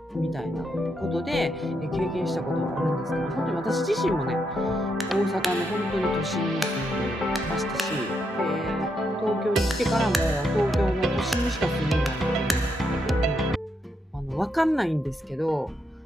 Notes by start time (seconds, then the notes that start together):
0.15 C3 E3 G3 B3 C4 E4 B4
0.44 E3 C4 A4
0.73 E3 C4 B4
1.03 E3 C4 B4
1.32 E3 C4 B4
1.62 E3 C4 E4
1.91 E3 C4 G4
2.21 E3 C4 B4
2.50 E3 C4 B4
2.79 E3 C4 B4
3.09 E3 C4 B4
3.38 E3 C4 A4
3.68 E3 C4 B4
3.97 E3 C4 B4 B5
4.12 A5
4.26 E3 C4 B4 G5
4.56 A2 G3 A3 C4 G4 A4 E5
5.00 finger snap
5.15 G3 C4 G4
5.44 G3 C4 A4, finger snap
5.74 G3 C4 A4
6.03 G3 C4 A4
6.32 G3 C4 A4
6.62 G3 C4 A4, finger snap
6.91 G3 C4 A4
7.21 G3 C4 A4
7.36 finger snap
7.50 G3 C4 A4
7.79 G3 C4 A4, finger snap
8.09 G3 C4 A4
8.38 G3 C4 A4
8.68 G3 C4 A4 A5
8.82 G5
8.97 G3 C4 A4 E5
9.26 G3 C4 A4
9.56 C3 E3 G3 B3 C4 E4 G4 B4 E5, kick, crash
9.71 finger snap, muted clean electric guitar stroke
9.85 C2 E3 C4 B4, muted clean electric guitar stroke
10.00 G4 B4 E5
10.15 E3 C4 B4, finger snap, kick
10.29 muted clean electric guitar stroke
10.44 C2 E3 C4 B4
10.59 muted clean electric guitar stroke
10.73 E3 C4 B4, kick
10.88 muted clean electric guitar stroke
11.03 C2 E3 C4 G4 B4 C5 E5
11.17 C2, muted clean electric guitar stroke
11.32 E3 C4 B4, finger snap, muted clean electric guitar stroke, kick
11.47 muted clean electric guitar stroke
11.61 C2 E3 C4 G4 B4 E5
11.76 muted clean electric guitar stroke
11.91 E3 C4 G4 B4 C5 E5, kick
12.06 finger snap, muted clean electric guitar stroke
12.20 C2 E3 C4 B4, muted clean electric guitar stroke
12.35 G4 B4 E5
12.50 E3 C4 B4, finger snap, muted clean electric guitar stroke, kick
12.64 muted clean electric guitar stroke
12.79 C2 E3 C4 A4
12.94 muted clean electric guitar stroke
13.09 E3 C4 B4, muted clean electric guitar stroke, kick
13.23 G4 B4 E5
13.38 C2 E3 C4 G4 B4 E5